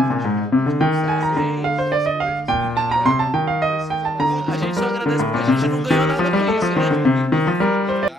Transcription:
Already playing: G#5
0.10 A#2
0.24 G#2
0.52 C3
0.66 D3
0.81 D#3 G5
1.08 G#5
1.23 A#5
1.36 D3 A#5
1.64 F5
1.78 C5
1.92 D5
2.06 D#5
2.20 F5
2.48 A#2 G5
2.77 A5
2.91 A#5
3.05 C3 C6
3.19 A5
3.34 D#3 G5
3.47 F5
3.62 D#5
3.90 G5
4.05 A5
4.19 D3 A#5
4.48 D#3
4.62 F3
4.77 G3 A#4
5.06 D3
5.19 A2
5.34 A#2
5.48 C3
5.62 D3
5.90 D#3 G4
6.19 F3
6.33 G3
6.48 A3 A4
6.62 F3
6.76 D#3 C5
6.91 D3
7.05 C3
7.32 D#3
7.47 F3
7.60 G3 A#4
7.89 C5
8.03 D5

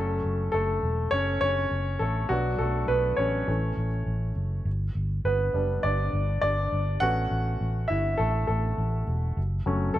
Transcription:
Already playing: F#1 F#3 A3 C#4 A4
0.24 F#1
0.52 F#1 A3 A4
0.83 E1
1.11 F#1 C#4 C#5
1.41 F#1 C#4 C#5
1.71 F#1
1.99 A1 A3 A4
2.29 B1 F#3 B3 D4 F#4
2.58 B1 A3 A4
2.88 B1 B3 B4
3.17 A1 C#4 C#5
3.47 A1 E3 A3 C#4
3.77 A1
4.06 A1
4.36 F#1
4.65 G1
4.95 G1
5.25 G1 B3 B4
5.54 F#1 G3 B3 D4
5.83 G1 D4 D5
6.13 G1
6.42 G1 D4 D5
6.72 G1
7.00 A1 A3 B3 C#4 F#4 F#5
7.31 A1
7.61 A1
7.88 G1 E4 E5
8.18 A1 A3 A4
8.47 A1 A3 A4
8.78 A1
9.07 E1
9.37 F#1
9.66 F#1 F#3 A3 C#4
9.94 F#1 A4

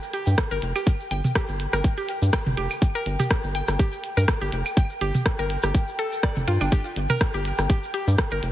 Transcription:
Already playing: G5
0.03 shaker
0.13 G4, closed hi-hat
0.26 G2, shaker
0.38 kick, cross-stick, shaker
0.51 G1 A#4, shaker
0.62 F1, closed hi-hat
0.76 G4, claves, shaker
0.87 kick, shaker
1.00 shaker
1.11 G1 G5, closed hi-hat
1.24 mid tom, shaker
1.35 G4, kick, cross-stick, shaker
1.48 G1, shaker
1.60 closed hi-hat
1.73 G1 A#4, cross-stick, shaker
1.84 kick, shaker
1.97 G4, shaker
2.09 closed hi-hat
2.22 G2, shaker
2.32 G5, kick, cross-stick, shaker
2.46 G1, mid tom, shaker
2.57 F1 G4, closed hi-hat, claves
2.71 claves, shaker
2.82 kick, shaker
2.95 A#4, shaker
3.06 G1, closed hi-hat
3.20 G4, mid tom, shaker
3.30 kick, cross-stick, shaker
3.44 G1, shaker
3.55 G5, closed hi-hat
3.68 G1, cross-stick, shaker
3.79 G4, kick, shaker
3.93 shaker
4.04 closed hi-hat
4.17 G2 A#4, shaker
4.28 kick, cross-stick, shaker
4.41 G1 G4, shaker
4.52 F1, closed hi-hat
4.66 claves, shaker
4.77 G5, kick, shaker
4.90 shaker
5.01 G1 G4, closed hi-hat
5.14 mid tom, shaker
5.26 kick, cross-stick, shaker
5.39 G1 A#4, shaker
5.50 closed hi-hat
5.62 G1 G4, cross-stick, shaker
5.74 kick, shaker
5.88 shaker
5.99 A4, closed hi-hat
6.12 shaker
6.23 D5, kick, cross-stick, shaker
6.37 F1, mid tom, shaker
6.48 G2 F4, closed hi-hat, claves
6.61 G1 D4, claves, shaker
6.72 G4, kick, shaker
6.85 shaker
6.96 G1, closed hi-hat
7.10 A#4, mid tom, shaker
7.20 kick, cross-stick, shaker
7.34 G1 G4, shaker
7.45 closed hi-hat
7.59 G1, cross-stick, shaker
7.70 G4, kick, shaker
7.83 shaker
7.94 G4, closed hi-hat
8.07 G2, shaker
8.18 kick, cross-stick, shaker
8.31 G1 A#4, shaker
8.43 F1, closed hi-hat

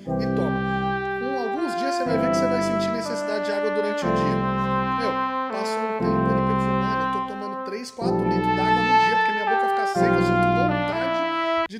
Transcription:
0.07 C2 E3 C4 G4 G5
1.57 F4 F5
2.05 G1 E3 C4 E4 E5
3.05 D4 D5
4.02 C2 F3 A3 C4 C5
5.50 A3 A4
5.99 C2 F3 A3 C4 C5
8.01 B1 F3 G3 A4 A5
9.47 G4 G5
9.95 B1 F3 G3 F4 F5
10.69 D4 D5
10.93 E4 E5

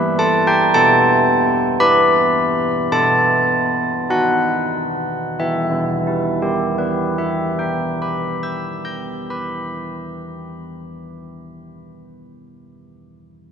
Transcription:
Already playing: G3 E4 B4 B5
0.19 A5
0.47 G5
0.74 B3 A5
1.80 E4 B4 B5
2.92 B3 A5
4.10 D#4 B4 F#5
5.39 E3 E5
5.71 B3
6.07 E4
6.42 G4
6.78 B4
7.18 E5
7.59 G5
8.02 B5
8.43 E6
8.85 G6
9.30 B5

